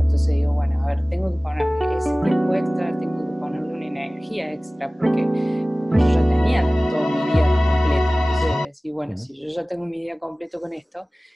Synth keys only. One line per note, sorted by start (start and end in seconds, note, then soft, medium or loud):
0.00 1.74 D3 medium
0.00 1.75 A3 medium
0.00 1.76 B3 medium
0.00 0.85 C#4 medium
0.00 0.86 E4 medium
1.60 1.79 A4 medium
1.81 2.04 F#4 medium
2.06 2.49 D4 medium
2.22 4.97 E3 medium
2.22 4.98 G3 medium
2.27 4.99 B3 medium
2.27 5.00 C#4 medium
2.31 5.01 F#4 medium
5.02 5.91 E3 medium
5.02 5.93 A3 medium
5.02 5.95 B3 medium
5.02 5.96 C#4 medium
5.06 5.97 G4 medium
5.92 8.65 E3 medium
5.92 8.65 A3 medium
5.96 8.65 B3 medium
5.96 8.65 D4 medium
6.01 8.65 F#4 medium